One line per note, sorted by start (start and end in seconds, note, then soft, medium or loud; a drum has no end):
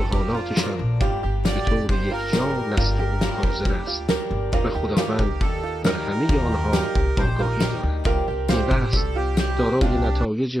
0.00 0.12 F3 soft
0.00 0.13 A#3 soft
0.00 0.14 D4 medium
0.00 1.12 F4 medium
0.00 0.34 G4 medium
0.00 0.12 A4 loud
0.00 0.13 A#4 medium
0.11 0.62 F2 medium
0.11 0.35 F3 medium
0.11 0.36 A#3 medium
0.11 0.35 D4 medium
0.11 0.35 G4 medium
0.11 kick medium
0.16 0.33 A#4 medium
0.33 0.57 D4 medium
0.33 0.75 F4 medium
0.33 0.56 F4 medium
0.33 0.57 A#4 medium
0.37 0.57 F3 soft
0.37 0.57 A#3 soft
0.56 1.01 A#2 medium
0.56 1.00 D3 medium
0.56 1.02 F3 medium
0.56 1.02 A#3 medium
0.56 1.02 D4 medium
0.56 1.00 A#4 medium
0.56 1.03 A#4 medium
0.56 snare loud
0.56 tambourine loud
0.79 0.96 A#1 loud
1.00 1.17 G1 loud
1.00 1.23 G2 medium
1.00 1.24 D3 medium
1.00 1.24 G3 medium
1.00 1.23 A#3 medium
1.00 1.22 D4 loud
1.00 1.22 F4 medium
1.00 4.18 G4 medium
1.00 1.22 G4 loud
1.00 kick loud
1.23 1.57 G1 medium
1.23 1.44 G3 medium
1.23 1.44 A#3 medium
1.23 1.45 D4 medium
1.23 1.45 G4 medium
1.44 1.67 G2 medium
1.44 1.67 D3 medium
1.44 1.67 G3 medium
1.44 1.67 A#3 medium
1.44 1.67 D4 medium
1.44 1.67 F4 medium
1.44 1.67 G4 medium
1.44 1.87 D5 loud
1.44 snare loud
1.44 tambourine loud
1.66 1.89 F1 medium
1.66 1.89 A#3 medium
1.66 1.90 D4 medium
1.66 2.10 G4 medium
1.66 1.90 G4 medium
1.66 kick medium
1.71 1.88 G3 medium
1.89 2.55 G1 medium
1.89 2.11 G3 medium
1.89 2.12 A#3 medium
1.89 2.11 D4 medium
1.89 2.10 G4 medium
1.89 2.12 C5 loud
1.89 kick loud
2.11 2.33 G3 soft
2.11 2.34 A#3 medium
2.11 2.34 D4 medium
2.11 2.33 F4 medium
2.11 2.33 G4 medium
2.11 2.77 A#4 loud
2.33 2.75 G2 medium
2.33 2.77 D3 medium
2.33 2.78 G3 medium
2.33 2.78 A#3 medium
2.33 2.78 D4 medium
2.33 2.78 G4 medium
2.33 2.76 A#4 medium
2.33 snare loud
2.33 tambourine loud
2.77 3.27 G1 loud
2.77 2.99 G2 medium
2.77 3.00 D3 medium
2.77 3.00 G3 medium
2.77 3.00 A#3 medium
2.77 2.98 D4 medium
2.77 2.99 F4 medium
2.77 2.97 G4 medium
2.77 3.69 A#4 medium
2.77 kick loud
2.98 3.21 G3 soft
2.98 3.22 A#3 soft
2.98 3.21 D4 medium
2.98 3.21 G4 soft
2.98 3.21 G4 medium
3.21 3.43 G2 medium
3.21 3.43 D3 medium
3.21 3.44 G3 medium
3.21 3.43 A#3 medium
3.21 3.42 D4 medium
3.21 3.43 F4 medium
3.21 3.41 G4 loud
3.21 snare loud
3.21 tambourine medium
3.43 3.60 F1 medium
3.43 3.64 G3 soft
3.43 3.65 A#3 medium
3.43 3.65 D4 medium
3.43 3.65 G4 medium
3.43 3.87 G4 medium
3.43 kick medium
3.65 4.15 D2 medium
3.65 3.87 G3 medium
3.65 3.88 A#3 medium
3.65 3.87 D4 medium
3.65 4.07 G4 medium
3.65 3.85 G4 medium
3.65 kick medium
3.87 4.08 G3 soft
3.87 4.08 A#3 medium
3.87 4.09 D4 soft
3.87 4.09 F4 medium
3.87 4.09 G4 medium
4.08 4.53 G2 medium
4.08 4.52 D3 medium
4.08 4.52 G3 medium
4.08 4.53 A#3 medium
4.08 4.53 D4 medium
4.08 4.53 G4 medium
4.08 4.53 A#4 medium
4.08 snare loud
4.08 tambourine medium
4.31 4.48 G1 loud
4.52 4.70 D#2 loud
4.52 4.75 D#3 medium
4.52 4.75 G3 medium
4.52 4.75 A#3 medium
4.52 4.74 D#4 loud
4.52 4.75 F4 medium
4.52 4.73 G4 medium
4.52 6.81 A#4 medium
4.52 kick loud
4.74 5.08 D#2 medium
4.74 4.97 A#3 medium
4.74 4.98 D#4 medium
4.74 4.97 G4 medium
4.97 5.19 D#3 medium
4.97 5.20 G3 medium
4.97 5.20 A#3 medium
4.97 5.19 D#4 medium
4.97 5.19 F4 medium
4.97 5.43 G4 medium
4.97 5.18 G4 medium
4.97 snare loud
4.97 tambourine loud
5.19 5.41 C2 medium
5.19 5.42 A#3 soft
5.19 5.42 D#4 medium
5.19 5.62 G4 medium
5.19 5.41 G4 medium
5.19 kick medium
5.41 6.08 D#2 medium
5.41 5.64 G3 medium
5.41 5.64 A#3 medium
5.41 5.65 D#4 medium
5.41 5.82 A4 medium
5.41 kick loud
5.45 5.62 G4 medium
5.63 5.85 A#3 soft
5.63 5.86 D#4 soft
5.63 5.85 F4 medium
5.63 5.86 G4 medium
5.84 6.28 D#3 medium
5.84 6.30 G3 medium
5.84 6.30 A#3 medium
5.84 6.30 D#4 medium
5.84 6.31 G4 medium
5.84 6.08 A#4 medium
5.84 6.29 A#4 medium
5.84 snare loud
5.84 tambourine loud
6.09 7.22 A#4 loud
6.29 6.79 D#2 loud
6.29 6.52 D#3 medium
6.29 6.52 G3 medium
6.29 6.52 A#3 medium
6.29 6.53 D#4 medium
6.29 6.51 F4 medium
6.29 6.51 G4 medium
6.29 kick loud
6.52 6.74 A#3 soft
6.52 6.74 D#4 soft
6.52 6.73 G4 medium
6.52 6.74 G4 medium
6.72 6.96 D#3 medium
6.72 6.96 G3 loud
6.72 6.96 A#3 loud
6.72 6.96 D#4 loud
6.72 6.95 F4 medium
6.72 8.09 G4 medium
6.72 6.94 G4 loud
6.72 snare loud
6.72 tambourine medium
6.95 7.12 C2 medium
6.95 7.16 A#3 soft
6.95 7.18 G4 medium
6.95 7.39 G4 medium
6.95 kick medium
7.16 7.67 A#1 loud
7.16 7.39 G3 medium
7.16 7.40 A#3 medium
7.16 7.39 D#4 medium
7.16 7.41 C5 loud
7.16 kick loud
7.20 7.38 G4 medium
7.39 7.60 A#3 soft
7.39 7.62 D#4 medium
7.39 7.61 F4 medium
7.39 7.61 G4 medium
7.39 7.81 A#4 loud
7.60 8.03 D#3 medium
7.60 8.04 G3 medium
7.60 8.05 A#3 medium
7.60 8.06 D#4 loud
7.60 8.06 G4 loud
7.60 8.05 A#4 medium
7.60 snare loud
7.60 tambourine medium
7.83 8.00 D2 loud
8.04 8.22 C2 loud
8.04 8.27 C3 medium
8.04 8.27 G3 loud
8.04 8.28 C4 loud
8.04 8.28 D4 medium
8.04 8.27 F4 medium
8.04 8.26 G4 loud
8.04 8.52 A#4 loud
8.04 kick loud
8.27 8.61 C2 medium
8.27 8.49 C4 medium
8.27 8.50 D4 medium
8.27 8.50 G4 medium
8.27 8.49 G4 medium
8.48 8.71 C3 medium
8.48 8.72 G3 medium
8.48 8.72 C4 medium
8.48 8.72 D4 medium
8.48 8.71 F4 medium
8.48 8.96 G4 medium
8.48 8.70 G4 medium
8.48 10.25 C5 loud
8.48 snare loud
8.48 tambourine medium
8.71 8.93 A1 medium
8.71 8.94 C4 soft
8.71 8.95 D4 soft
8.71 9.15 G4 medium
8.71 8.94 G4 medium
8.71 kick medium
8.93 9.60 C2 medium
8.93 9.16 G3 medium
8.93 9.17 C4 medium
8.93 9.16 D4 medium
8.93 9.17 A4 loud
8.93 kick loud
8.97 9.14 G4 medium
9.15 9.38 C4 medium
9.15 9.39 D4 soft
9.15 9.37 F4 medium
9.15 9.38 G4 medium
9.15 9.36 G4 loud
9.37 9.80 C3 medium
9.37 9.81 G3 medium
9.37 9.81 C4 medium
9.37 9.83 D4 medium
9.37 9.81 G4 medium
9.37 9.79 G4 loud
9.37 9.82 G4 medium
9.37 snare loud
9.37 tambourine loud
9.81 10.25 C2 loud
9.81 10.04 C3 medium
9.81 10.04 G3 medium
9.81 10.04 C4 medium
9.81 10.03 D4 medium
9.81 10.25 D4 medium
9.81 10.03 F4 medium
9.81 10.02 G4 medium
9.81 kick loud
10.03 10.25 C4 soft
10.03 10.25 D4 medium
10.03 10.25 G4 medium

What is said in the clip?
و حالاتشان به طور یک جا نزد او حاضر است و خداوند بر همه آنها آگاهی دارد. این بحث دارای نتایج